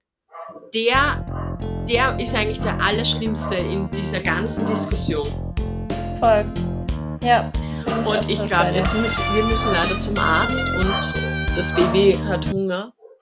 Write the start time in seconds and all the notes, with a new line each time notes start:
0.94 F1 F3
1.27 F1
1.60 F1 A3
1.93 F1 F4
2.27 F1 C4
2.59 F1 F3
2.93 D#2 D#3
3.26 D#2
3.59 D#2 A#3
3.92 D#2 G4
4.25 D#2 D#4
4.57 G2 D#3
4.91 F1 F3, kick, closed hi-hat
5.23 F1, closed hi-hat
5.57 F1 A3, kick, closed hi-hat
5.90 F1 F4, snare, closed hi-hat
6.22 F1 C4, closed hi-hat
6.56 F1 F3, closed hi-hat
6.88 D#2 D#3, kick, closed hi-hat
7.22 D#2, closed hi-hat
7.54 D#2 A#3, kick, closed hi-hat
7.87 D#2 G4, snare, closed hi-hat
8.20 D#2 D#4, closed hi-hat
8.53 D#2 D#3, closed hi-hat
8.85 F1 F3 F5, kick, crash
9.17 F1 F4 D5, closed hi-hat
9.51 F1 C4, kick, closed hi-hat
9.84 F1 A3 D#5, snare, closed hi-hat
10.16 F1 F3 F5, closed hi-hat
10.49 F1 C4, closed hi-hat
10.82 D#2 D#3 G5, kick, closed hi-hat
11.15 D#2 G4, closed hi-hat
11.48 D#2 D#4, kick, closed hi-hat
11.80 D#2 A#3, snare, closed hi-hat
12.13 D#2 D#3, closed hi-hat
12.46 D#2 D#4, closed hi-hat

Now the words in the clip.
der, der ist eigentlich der Allerschlimmste in dieser ganzen Diskussion. Voll. Ja, ich Und ich glaube, jetzt müssen wir müssen leider zum Arzt und das Baby hat Hunger.